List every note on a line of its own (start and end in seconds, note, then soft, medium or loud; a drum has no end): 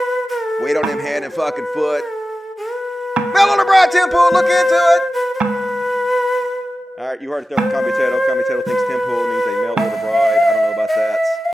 0.00 0.25 B4 loud
0.29 0.79 A4 medium
0.83 1.28 A4 medium
0.83 taiko rim medium
0.83 taiko high medium
1.31 1.39 C5 medium
1.37 1.95 B4 medium
1.96 2.52 A4 medium
2.57 4.05 B4 medium
3.17 taiko rim medium
3.17 taiko high medium
4.04 5.13 C5 loud
4.32 taiko high soft
5.13 5.32 B4 medium
5.34 5.41 C5 medium
5.40 7.03 B4 loud
5.40 taiko rim medium
5.40 taiko high medium
7.56 8.62 C5 loud
7.56 taiko rim medium
7.56 taiko high medium
8.66 9.73 B4 loud
8.66 taiko high soft
9.77 10.84 E5 loud
9.77 taiko rim medium
9.77 taiko high medium
10.88 11.47 E5 medium
11.45 11.53 F5 medium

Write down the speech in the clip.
wait on him hand and fucking foot. Mail order bride, Tim Pool. Look into it. All right, you heard it there from Commutato. Commutato thinks Tim Pool needs a mail order bride. I don't know about that.